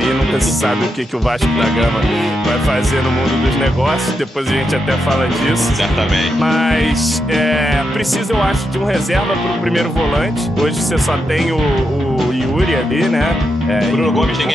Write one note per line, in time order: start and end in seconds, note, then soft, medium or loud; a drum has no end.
0.01 0.19 C2 medium
0.01 0.20 C3 medium
0.01 0.20 G3 medium
0.01 0.21 C4 loud
0.01 snare loud
0.01 open hi-hat medium
0.21 0.40 G#2 medium
0.21 0.41 G#3 medium
0.21 0.41 D#4 medium
0.21 0.41 G#4 loud
0.21 kick loud
0.21 open hi-hat medium
0.41 0.60 D#2 medium
0.41 0.57 D#3 medium
0.41 0.58 A#3 medium
0.41 kick medium
0.41 open hi-hat medium
0.61 0.81 G#2 medium
0.61 0.81 G#3 medium
0.61 0.81 D#4 loud
0.61 0.82 G#4 medium
0.61 open hi-hat medium
0.81 snare loud
0.81 open hi-hat medium
1.01 open hi-hat medium
1.22 kick loud
1.22 open hi-hat medium
1.42 1.80 D#2 medium
1.42 1.82 D#3 medium
1.42 1.83 A#3 loud
1.42 1.83 D#4 medium
1.42 kick loud
1.42 open hi-hat medium
1.62 snare loud
1.62 open hi-hat medium
1.83 2.02 C2 medium
1.83 2.03 C3 medium
1.83 2.04 G3 loud
1.83 2.04 C4 medium
1.83 kick loud
1.83 open hi-hat medium
2.03 2.41 G#2 medium
2.03 2.44 G#3 medium
2.03 2.44 D#4 loud
2.03 2.44 G#4 loud
2.03 kick loud
2.03 open hi-hat medium
2.24 open hi-hat medium
2.43 2.63 D#2 medium
2.43 2.64 D#3 loud
2.43 2.64 A#3 loud
2.43 2.63 D#4 loud
2.43 snare loud
2.43 open hi-hat medium
2.64 2.83 G#2 loud
2.64 2.84 G#3 medium
2.64 2.84 D#4 medium
2.64 2.84 G#4 loud
2.64 kick loud
2.64 open hi-hat medium
2.84 3.22 F1 medium
2.84 3.25 F2 medium
2.84 3.25 C3 loud
2.84 3.25 F3 loud
2.84 kick loud
2.84 open hi-hat medium
3.04 open hi-hat medium
3.25 3.44 D#2 medium
3.25 3.45 D#3 medium
3.25 3.45 A#3 medium
3.25 3.45 D#4 medium
3.25 snare loud
3.25 open hi-hat medium
3.46 3.65 A#1 medium
3.46 3.65 A#2 medium
3.46 3.66 F3 medium
3.46 3.66 A#3 loud
3.46 kick loud
3.46 open hi-hat medium
3.66 3.85 F1 medium
3.66 3.82 F2 medium
3.66 3.83 C3 medium
3.66 kick loud
3.66 open hi-hat medium
3.86 4.05 B1 medium
3.86 4.06 B2 medium
3.86 4.06 F#3 loud
3.86 4.06 B3 loud
3.86 open hi-hat medium
4.07 snare loud
4.07 open hi-hat medium
4.27 open hi-hat medium
4.47 4.85 G#1 loud
4.47 4.87 G#2 medium
4.47 4.87 D#3 medium
4.47 4.87 G#3 medium
4.47 high tom medium
4.68 high tom medium
4.89 5.26 F1 medium
4.89 5.28 F2 medium
4.89 5.29 C3 medium
4.89 5.28 F3 loud
4.89 snare medium
5.09 snare medium
5.28 5.66 A#1 medium
5.28 5.69 A#2 medium
5.28 5.69 F3 medium
5.28 5.69 A#3 loud
5.28 snare medium
5.40 snare medium
5.49 mid tom medium
5.60 snare medium
5.69 5.88 G#1 medium
5.69 5.89 G#2 medium
5.69 5.90 D#3 loud
5.69 5.90 G#3 loud
5.69 kick medium
5.81 snare medium
5.89 6.08 F1 medium
5.89 6.10 F2 medium
5.89 6.10 C3 medium
5.89 6.10 F3 loud
5.89 kick medium
6.00 floor tom medium
6.09 6.27 D#2 medium
6.09 6.28 D#3 medium
6.09 6.29 A#3 medium
6.09 6.30 D#4 medium
6.09 kick loud
6.09 crash medium
6.29 6.48 D#3 medium
6.29 6.49 A#3 medium
6.39 6.56 D#3 medium
6.49 6.69 D#3 medium
6.49 6.69 A#3 medium
6.49 snare loud
6.49 open hi-hat soft
6.70 6.87 G2 medium
6.70 6.90 D#3 medium
6.70 6.90 A#3 medium
6.70 6.90 D#4 medium
6.70 kick medium
6.81 kick medium
6.91 7.16 D#2 medium
6.91 7.10 D#3 medium
6.91 7.10 A#3 medium
6.91 kick medium
6.91 open hi-hat soft
7.11 7.30 D#3 medium
7.11 7.30 A#3 medium
7.22 7.39 C2 medium
7.31 7.50 D#3 medium
7.31 7.50 A#3 medium
7.31 snare loud
7.31 open hi-hat soft
7.52 7.73 D2 medium
7.52 7.71 D#3 medium
7.52 7.71 A#3 medium
7.72 7.89 C2 loud
7.72 7.91 C3 medium
7.72 7.92 G3 medium
7.72 7.92 C4 medium
7.72 kick loud
7.72 open hi-hat soft
7.92 8.11 C3 medium
7.92 8.11 G3 medium
8.02 8.19 C3 medium
8.11 8.31 C3 medium
8.11 8.32 G3 medium
8.11 snare medium
8.11 open hi-hat soft
8.33 8.50 D#2 medium
8.33 8.52 C3 medium
8.33 8.52 G3 medium
8.33 8.53 C4 medium
8.33 kick medium
8.43 kick medium
8.53 8.79 C2 loud
8.53 8.72 C3 medium
8.53 8.73 G3 medium
8.53 kick medium
8.53 open hi-hat medium
8.74 8.92 C3 medium
8.74 8.93 G3 medium
8.84 9.01 C2 medium
8.94 9.13 C3 medium
8.94 9.13 G3 medium
8.94 snare loud
8.94 open hi-hat soft
9.14 9.23 A#1 medium
9.14 9.33 A#2 medium
9.14 9.33 F3 medium
9.14 9.34 A#3 medium
9.14 kick medium
9.34 9.52 A#1 medium
9.34 9.54 A#2 medium
9.34 9.54 F3 medium
9.34 9.54 A#3 medium
9.34 open hi-hat soft
9.55 9.74 A#2 medium
9.55 9.74 F3 medium
9.65 9.82 A#2 medium
9.75 9.94 A#2 medium
9.75 9.94 F3 medium
9.75 snare loud
9.75 open hi-hat soft
9.95 10.13 D2 medium
9.95 10.15 A#2 medium
9.95 10.16 F3 medium
9.95 10.16 A#3 medium
9.95 kick medium
10.06 kick medium
10.15 10.41 A#1 medium
10.15 10.35 A#2 medium
10.15 10.35 F3 medium
10.15 kick medium
10.15 open hi-hat soft
10.37 10.55 A#2 medium
10.37 10.56 F3 medium
10.47 10.64 G1 medium
10.56 10.76 A#2 medium
10.56 10.76 F3 medium
10.56 snare medium
10.56 open hi-hat soft
10.77 10.99 D2 medium
10.77 10.96 A#2 medium
10.77 10.96 F3 medium
10.97 11.14 F1 medium
10.97 11.17 F2 medium
10.97 11.17 C3 medium
10.97 11.18 F3 medium
10.97 kick loud
10.97 open hi-hat medium
11.18 11.36 F2 medium
11.18 11.37 C3 medium
11.27 11.44 F2 medium
11.38 11.57 F2 medium
11.38 11.57 C3 medium
11.38 snare medium
11.38 open hi-hat medium
11.58 11.75 G#1 medium
11.58 11.78 F2 medium
11.58 11.78 C3 medium
11.58 11.78 F3 medium
11.58 kick medium
11.68 kick medium
11.77 12.04 F1 medium
11.77 11.98 F2 medium
11.77 11.98 C3 medium
11.77 kick medium
11.77 open hi-hat soft
12.00 12.18 F2 medium
12.00 12.18 C3 medium
12.09 12.26 D2 medium
12.18 12.38 F2 medium
12.18 12.38 C3 medium
12.18 snare loud
12.18 open hi-hat soft
12.40 12.60 A#1 medium
12.40 12.59 F2 medium
12.40 12.59 C3 medium
12.40 snare soft
12.49 floor tom medium
12.59 12.77 D#2 loud
12.59 12.79 D#3 medium
12.59 12.80 A#3 medium
12.59 12.80 D#4 medium
12.59 kick loud
12.59 open hi-hat soft
12.80 12.99 D#3 medium
12.80 12.99 A#3 medium
12.91 13.08 D#3 medium
13.01 13.19 D#3 medium
13.01 13.19 A#3 medium
13.01 snare loud
13.01 open hi-hat soft
13.21 13.38 G2 medium
13.21 13.40 D#3 medium
13.21 13.40 A#3 medium
13.21 13.41 D#4 medium
13.21 kick medium
13.31 kick medium
13.40 13.67 D#2 medium
13.40 13.60 D#3 medium
13.40 13.60 A#3 medium
13.40 kick medium
13.40 open hi-hat soft
13.61 13.80 D#3 medium
13.61 13.80 A#3 medium
13.73 13.89 C2 medium
13.81 14.01 D#3 medium
13.81 14.01 A#3 medium
13.81 snare medium
13.81 open hi-hat soft
14.03 14.25 G2 medium
14.03 14.21 D#3 medium
14.03 14.21 A#3 medium
14.23 14.40 C2 medium
14.23 14.43 C3 medium
14.23 14.43 G3 medium
14.23 14.43 C4 medium
14.23 kick loud
14.23 open hi-hat soft
14.44 14.52 C3 medium
14.44 14.52 G3 medium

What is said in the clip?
aí, nunca se sabe o que, que o Vasco da Gama vai fazer no mundo dos negócios, depois a gente até fala disso. Certamente. Mas é, precisa, eu acho, de um reserva para o primeiro volante. Hoje você só tem o, o Yuri ali, né? É, Bruno, Bruno Gomes, ninguém